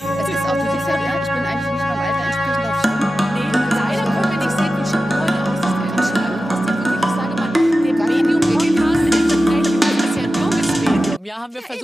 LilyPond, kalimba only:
\new Staff \with { instrumentName = "Kalimba" } { \time 4/4 \key a \mixolydian \tempo 4 = 86 r1 | a16 g16 g16 r16 b16 a16 r16 g16 a16 b16 g16 r16 a16 b16 a16 g16 | fis16 r16 b16 a16 r16 fis16 a16 b16 fis16 r16 a16 e'16 d'16 r16 b16 b16 | fis16 r16 a16 cis'16 a16 fis16 fis16 r16 cis'16 a16 r16 fis16 a16 cis'16 fis16 r16 | }